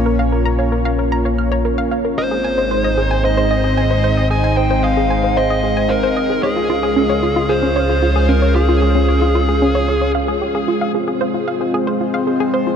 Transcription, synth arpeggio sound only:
X:1
M:4/4
L:1/16
Q:1/4=113
K:Fm
V:1 name="Synth arpeggio sound"
B f B b d B f B b d f' d B f f B | e A a c c e A a c c e A a c c e | A a c c e A a c c e A a c c e A | d F F A D d F F A D d F F A D d |
F F A D d F F A D d d d f A G A | F f A A c F f A A c F f A A c F |]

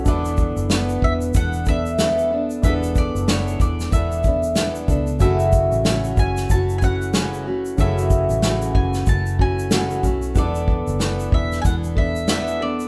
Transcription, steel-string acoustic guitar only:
X:1
M:4/4
L:1/8
Q:"Swing 16ths" 1/4=93
K:Emix
V:1 name="Steel-string acoustic guitar"
[E,B,DA]2 [E,B,DA]2 [E,B,DA] [B,DA] [E,B,DA] [B,DA] | [E,B,DA]2 [E,B,DA]2 [E,B,DA] [B,DA] [E,B,DA] [B,DA] | [F,,C,E,A,CF]2 [F,,C,E,A,CF]2 [E,A,CF] [E,A,CF] [F,,C,E,A,CF] [E,A,CF] | [F,,C,E,A,CF]2 [F,,C,E,A,CF]2 [E,A,CF] [E,A,CF] [F,,C,E,A,CF] [E,A,CF] |
[E,B,DA]2 [E,B,DA]2 [E,B,DA] [B,DA] [E,B,DA] [B,DA] |]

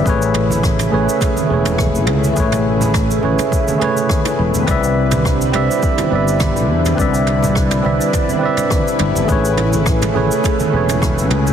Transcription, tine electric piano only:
X:1
M:4/4
L:1/16
Q:"Swing 16ths" 1/4=104
K:A
V:1 name="Tine electric piano"
[A,GBc]6 [A,GBc]4 [A,GBc]6 | [A,GBc]6 [A,GBc] z3 [A,GBc]6 | [=CBde]6 [CBde]4 [CBde]6 | [=CBde]6 [CBde] z3 [CBde]6 |
[A,GBc]6 [A,GBc]4 [A,GBc]6 |]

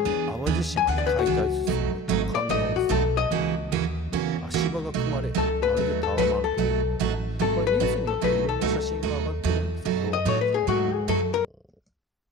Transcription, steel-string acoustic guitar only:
X:1
M:4/4
L:1/8
Q:"Swing" 1/4=147
K:Bmix
V:1 name="Steel-string acoustic guitar"
[E,B,=DG] z [E,B,DG] z [E,B,DG] z [E,B,DG] z | [B,,F,A,DF] z [B,,F,A,DF] z [B,,F,A,DF] z [B,,F,A,DF] z | [C,E,^A,CF] z [C,E,A,CF] z [C,E,A,CF] z [C,E,A,CF] z | [B,,F,A,DF] z [B,,F,A,DF] z [B,,F,A,DF] z [B,,F,A,DF] z |
[B,,F,A,DF] z [B,,F,A,DF] z [B,,F,A,DF] z [B,,F,A,DF] z | [B,,F,A,DF] z [B,,F,A,DF] z [B,,F,A,DF] z [B,,F,A,DF] z | [B,,F,A,DF] z [B,,F,A,DF] z [B,,F,A,DF] z [B,,F,A,DF] z |]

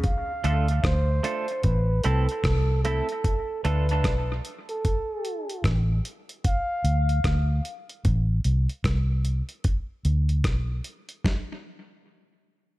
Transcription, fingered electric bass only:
X:1
M:4/4
L:1/16
Q:"Swing 16ths" 1/4=75
K:Ddor
V:1 name="Fingered electric bass" clef=bass
z2 D,,2 D,,2 z2 A,,,2 C,, z C,,3 z | z2 D,,2 B,,,2 z6 A,,,2 z2 | z2 D,,2 D,,2 z2 A,,,2 C,, z C,,3 z | z2 D,,2 B,,,2 z8 z2 |]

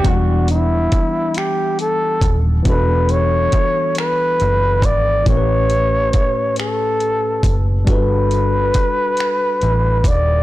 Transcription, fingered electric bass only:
X:1
M:6/8
L:1/8
Q:3/8=46
K:Edor
V:1 name="Fingered electric bass" clef=bass
E,,,2 z3 ^D,,, | E,,,2 z2 F,,, ^G,,, | A,,,2 z3 F,,, | G,,,2 z2 A,,, ^D,,, |]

